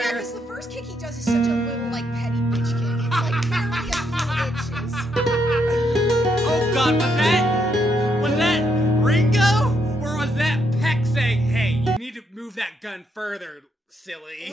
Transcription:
Already playing: B3
0.00 D#2 A#2
1.27 A#3
5.16 B4
5.26 A#4
5.95 G#4
6.09 A#4
6.25 F#4
6.37 G#4
6.49 A#4
6.61 G#4
6.72 F#4
6.85 D#4
7.00 F4
7.19 G#3
7.25 G#4
7.32 F#4
7.73 G#4
8.28 D#4
9.28 C#4
11.86 F#4

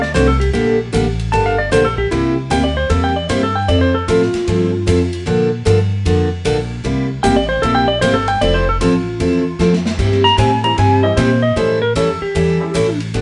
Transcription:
Already playing: D2
0.02 D5, snare
0.14 C2 C3 F#3 A3 D4 F#4 C5, hi-hat pedal, ride
0.27 A4
0.40 G4, ride
0.53 A#1 D3 G3 A#3 D4 G4 A4, ride
0.93 A1 D3 G3 A#3 D4 A4, hi-hat pedal, ride
1.19 ride
1.32 G1 D3 G3 A#3 D4 A4 A5, ride
1.46 F5
1.58 D5
1.71 A#1 D3 G3 A#3 D4 A4 C5, hi-hat pedal, ride
1.85 A4
1.98 G4, kick
2.11 C2 C3 G3 A#3 E4 G4, ride
2.50 D2 C3 G3 A#3 E4 G4 G5, hi-hat pedal, ride
2.64 D5
2.77 C5
2.89 E2 C3 G3 A#3 E4 G4 A4, ride
3.04 G5
3.16 D5
3.29 G2 C3 G3 A#3 E4 G4 C5, hi-hat pedal, ride
3.43 A4
3.56 G5
3.68 F2 F3 C4 E4 A4 D5, ride
3.81 C5
3.95 A4
4.08 A2 F3 C4 E4 F4 A4, hi-hat pedal, ride
4.22 snare
4.33 muted upright bass stroke, snare, ride
4.47 G2 F3 C4 E4 A4, ride
4.86 F2 F3 C4 E4 A4, hi-hat pedal, ride
5.13 ride
5.26 A#2 D3 F3 A#3 D4 A4, ride
5.65 G2 D3 F3 A#3 D4 A4, hi-hat pedal, ride
6.05 F2 D3 F3 A#3 D4 A4, ride
6.45 A#1 D3 F3 A#3 D4 A4, hi-hat pedal, ride
6.84 C2 C3 G3 A#3 E4 G4, ride
7.23 A1 C3 G3 A#3 E4 G4 G5, hi-hat pedal, ride
7.36 D5
7.49 C5
7.62 A#1 C3 G3 A#3 E4 G4 A4, ride
7.75 G5
7.88 D5
8.01 G1 C3 G3 A#3 E4 G4 C5, hi-hat pedal, ride
8.14 A4
8.28 G5, ride
8.41 F1 F3 C4 E4 A4 D5, ride
8.54 C5
8.69 A4
8.81 A1 F3 C4 E4 F4 A4, hi-hat pedal, ride
9.20 E2 F3 C4 E4 A4, ride
9.59 F2 F3 C4 E4 A4, snare, hi-hat pedal
9.73 snare
9.86 snare
9.99 G2 C3 G3 C4 E4 G4, kick, crash
10.12 snare
10.24 A#5, snare
10.37 A2 C3 G3 C4 E4 G4 G#5, hi-hat pedal, ride
10.63 E3 G3 C4 E4 G4 A#5, ride
10.78 G2 C3 G3 C4 E4 G4 G#5, ride
11.02 E3 G3 C4 E4 G4 D#5
11.17 A#2 C3 G3 C4 E4 G4 C5, hi-hat pedal, ride
11.42 D#5
11.56 A2 E3 G3 C#4 E4 A4 C5, ride
11.82 A#4
11.95 F2 E3 G3 C#4 E4 A4, hi-hat pedal, ride
12.21 G4, muted upright bass stroke
12.35 E2 E3 G3 C#4 E4 A4, ride
12.60 G3 A3 C#4 E4 G4
12.74 A1 E3 G3 C#4 E4 A4, hi-hat pedal, ride
13.00 ride
13.14 G1 D3 F3 B3 D4 G4, ride

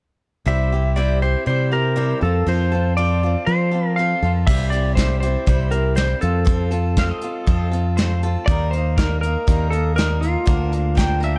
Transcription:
0.46 C2 C3 G3 C4 E4 G4 E5
0.72 C4 E4 G4
0.96 C3 G3 C4 E4 G4 D5
1.22 C4 E4 G4 C5
1.46 C3 G3 C4 E4 G4 C5
1.72 C4 E4 G4 A#4
1.96 C3 G3 C4 E4 G4
2.21 F2 C4 F4 A4
2.46 F2 F3 C4 F4 A4 C5
2.72 C4 F4 A4
2.97 F3 C4 F4 A4 D5
3.23 C4 F4 A4
3.46 F3 C4 F4 A4 C5
3.71 C4 F4 A4
3.96 F3 C4 F4 A4 F5
4.22 F2 C4 F4 A4
4.47 C2 C3 G3 C4 E4 G4 E5, kick, crash
4.70 E4 G4 D5, closed hi-hat
4.74 C4
4.95 G3 C4 E4 C5, kick, snare, closed hi-hat
5.01 G4
5.20 E4 G4 C5, closed hi-hat
5.26 C4
5.46 C2 C3 G3 C4 E4 G4, kick, closed hi-hat
5.71 C4 E4 G4 A#4, closed hi-hat
5.95 G3 C4 E4 G4 C5, snare, closed hi-hat
6.21 F2 F4 A4, closed hi-hat
6.25 C4
6.45 F3 C4 F4 A4, kick, closed hi-hat
6.71 C4 F4 A4, closed hi-hat
6.97 F3 C4 F4 A4 F5, kick, snare, closed hi-hat
7.11 D#5
7.21 C4 F4 A4, closed hi-hat
7.46 F2 F3 C4 F4 A4, kick, closed hi-hat
7.71 C4 F4 A4, closed hi-hat
7.97 F3 C4 F4 A4 C5, snare, closed hi-hat
8.23 C4 F4 A4, closed hi-hat
8.46 D#2 D#3 G3 A#3 D5, kick, closed hi-hat
8.51 D#4 A#4
8.71 A#4 C5, closed hi-hat
8.77 A#3 D#4
8.98 G3 A#3 D#4 A#4, kick, snare, closed hi-hat
9.21 D#4 A#4, closed hi-hat
9.26 A#3
9.47 D#2 D#3 G3 A#3 D#4 A#4, kick, closed hi-hat
9.70 A#3 D#4 A4 A#4, closed hi-hat
9.96 G3 A#3 D#4 A#4, snare, closed hi-hat
10.21 A#3 D#4 F4 A#4, closed hi-hat
10.46 D2 D3 F3 A#3 D4 A#4, kick, closed hi-hat
10.72 A#3 D4 A#4, closed hi-hat
10.95 F3 A#3 D4 A#4 G5, kick, snare, closed hi-hat
11.20 A#3 D4 A#4 E5, closed hi-hat

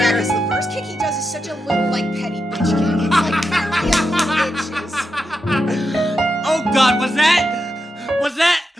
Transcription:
Already playing: G#2 D#3 F#3 C4 F#5
0.29 G#5
0.51 F#5
1.00 G#5
1.70 F3 G#3 C4 F5
2.60 F2 D#3
2.66 G#3 A3
2.71 C#4
3.81 F3 A3 B3 D#4
5.43 A#2
5.47 F3 G#3
5.55 C#4
5.94 D#5
6.18 F5
6.65 G#3 A#3 C#4 G#5
6.88 F#5
7.37 F5
8.09 C#5

